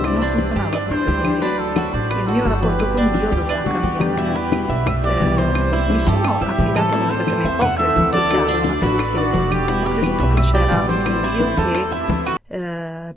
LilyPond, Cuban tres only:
\new Staff \with { instrumentName = "Cuban tres" } { \time 4/4 \key e \minor \tempo 4 = 174 c''8 d'4 g'8 d'4 g'4 | d'4 fis'8 d''4 fis'4 b'8~ | b'8 d'4 g'8 d'4 g'4 | e'8 g'4 e''4 g'4 c''8~ |
c''8 e'4 g'4 e''4 a'8 | e'8 a'4 e''4 a'4 a'8~ | a'8 d'4 fis'4 d''4 g'8 | e'8 g'4 e''4 g'4 c''8~ |
c''8 e'4 a'4 e''4 fis'8 | }